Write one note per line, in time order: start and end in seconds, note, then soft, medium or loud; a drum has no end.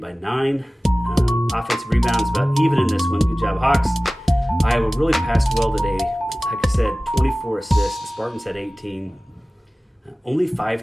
0.85 1.16 A#1 loud
0.85 1.05 A#5 medium
0.85 kick loud
0.85 closed hi-hat medium
1.06 1.25 C6 medium
1.17 1.51 A#2 loud
1.17 kick loud
1.17 closed hi-hat medium
1.28 1.68 C#6 medium
1.28 closed hi-hat medium
1.49 1.60 A1 loud
1.49 closed hi-hat medium
1.71 2.01 C6 medium
1.71 clap loud
1.71 closed hi-hat medium
1.92 2.37 A#1 loud
1.92 kick loud
2.03 2.12 A#5 medium
2.03 closed hi-hat medium
2.08 closed hi-hat medium
2.14 2.33 A#5 medium
2.14 closed hi-hat medium
2.19 closed hi-hat medium
2.35 2.76 C#3 loud
2.35 2.54 C6 medium
2.35 closed hi-hat medium
2.56 2.76 A#5 medium
2.56 closed hi-hat medium
2.78 3.19 F2 loud
2.78 2.97 C6 medium
2.89 closed hi-hat medium
2.99 3.40 C#6 medium
2.99 closed hi-hat medium
3.21 3.72 A1 loud
3.21 kick loud
3.21 closed hi-hat medium
3.42 3.61 C6 medium
3.63 3.83 A#5 medium
3.74 3.85 A1 loud
3.74 kick loud
3.74 closed hi-hat medium
3.85 4.06 A#1 loud
3.85 4.05 A5 medium
3.96 closed hi-hat medium
4.07 clap loud
4.28 4.51 F1 loud
4.28 4.47 F5 medium
4.28 kick loud
4.28 closed hi-hat medium
4.49 4.60 F2 loud
4.49 4.68 A5 medium
4.60 5.15 F1 loud
4.60 kick loud
4.60 closed hi-hat medium
4.71 5.11 C6 medium
4.71 closed hi-hat medium
4.92 closed hi-hat medium
5.13 5.26 F2 loud
5.13 5.44 A#5 medium
5.13 clap loud
5.13 closed hi-hat medium
5.24 5.35 F1 loud
5.35 5.97 F1 loud
5.35 kick loud
5.46 5.56 A5 medium
5.46 closed hi-hat medium
5.51 closed hi-hat medium
5.57 5.76 A5 medium
5.57 closed hi-hat medium
5.62 closed hi-hat medium
5.78 5.98 A#5 medium
5.78 closed hi-hat medium
5.99 6.19 F5 medium
5.99 closed hi-hat medium
6.21 6.40 A5 medium
6.32 closed hi-hat medium
6.42 6.83 C#6 medium
6.42 closed hi-hat medium
6.64 kick medium
6.64 cross-stick loud
6.64 closed hi-hat medium
6.74 kick medium
6.85 7.04 C6 medium
7.07 7.26 A#5 medium
7.17 kick loud
7.17 closed hi-hat medium
7.28 7.47 A5 medium
7.71 8.96 A#5 medium
7.71 kick loud
7.71 crash medium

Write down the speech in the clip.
by nine. Um, offensive rebounds about even in this one. Good job, Hawks. Iowa really passed well today. Like I said, 24 assists. The Spartans had 18. Uh, only five